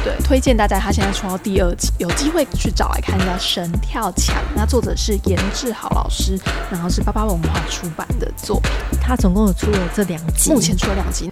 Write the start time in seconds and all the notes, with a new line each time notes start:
Already playing: G#1
0.19 C2, shaker
0.36 shaker
0.47 G#1, kick, shaker
0.63 shaker
0.75 shaker
0.90 D#2, shaker
1.01 kick, clap, shaker
1.18 shaker
1.30 shaker
1.45 shaker
1.56 D#1, kick, shaker
1.83 G#1, shaker
2.00 shaker
2.10 kick, clap, shaker
2.27 shaker
2.39 shaker
2.54 D#1, shaker
2.65 A#1, kick, shaker
2.82 shaker
2.94 shaker
3.08 F2, clap, shaker
3.19 kick, clap, shaker
3.37 shaker
3.48 shaker
3.64 shaker
3.74 kick, shaker
4.03 shaker
4.17 A#1, shaker
4.29 kick, clap, shaker
4.56 D2, shaker
4.73 shaker
4.83 A#1, kick, shaker
5.00 shaker
5.12 shaker
5.26 F2, shaker
5.38 kick, clap, shaker
5.55 shaker
5.66 shaker
5.82 shaker
5.92 G#1, kick, shaker
6.20 A#1, shaker
6.37 shaker
6.47 kick, clap, shaker
6.63 shaker
6.75 shaker
6.90 G#1, shaker
7.01 G#1, kick, shaker
7.18 shaker
7.29 shaker
7.44 D#2, clap, shaker
7.56 kick, clap, shaker
7.72 shaker
7.84 shaker
8.00 shaker
8.10 kick, shaker
8.39 shaker
8.53 G#1, shaker
8.65 kick, clap, shaker
8.92 C2, shaker
9.08 shaker
9.19 G#1, kick, shaker
9.36 shaker
9.47 shaker
9.63 D#2, clap, shaker
9.74 kick, clap, shaker
9.90 shaker
10.02 shaker
10.18 shaker
10.28 kick, shaker
10.45 shaker
10.56 shaker
10.72 D#1, shaker
10.83 C2, kick, clap, shaker
11.00 shaker
11.11 D#1, shaker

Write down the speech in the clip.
对，推荐大家，他现在出到第二季，有机会去找来看，叫《神跳墙》。那作者是严志豪老师，然后是巴巴文化出版的作品。他总共有出了这两集，目前出了两集。